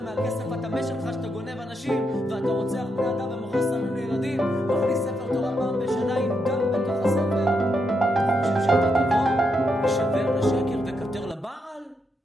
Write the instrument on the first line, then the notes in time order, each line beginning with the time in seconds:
felt piano
Already playing: E2 B2 E3 G3 E4 F4 G4 B4 C5 D5 E5
0.17 A2 E4 C5
0.45 E3
0.72 C4 G4 E5
1.02 E3
1.86 C3 C4 A4
2.13 G3
2.43 C3 E4 B4
2.70 G3
2.98 E4 C5
3.53 C3 E4 B4
3.82 G3
4.11 C3
4.39 G3 F4 D5
4.69 E4 C5
4.76 D5
4.82 E4 C5
5.28 C3 E4 G4 B4
5.43 D5
5.57 G3 C5
5.74 B4
5.88 B3 A4
6.02 B4
6.16 G3 C5
6.30 D5
6.45 B3 C5
6.60 B4
6.74 G3 D5
6.89 E5
7.04 G2 E4 G4 C5
7.17 D5
7.31 G3 E5
7.47 F5
7.60 B3 E5
7.74 D5
7.89 G3 E5
8.01 F5
8.16 B3 G5
8.29 F5
8.43 G3 E5
8.55 G5
8.69 F2 G#4 C5 F5
8.82 E5
8.95 C3 F5
9.11 G#5
9.26 G#3 G5
9.39 F5
9.54 E5
9.58 C3
9.68 D5
9.84 G#3 C5
9.99 E5
10.13 C3 D5
10.27 C5
10.42 C2 C4 G#4
10.72 C3
11.01 G#3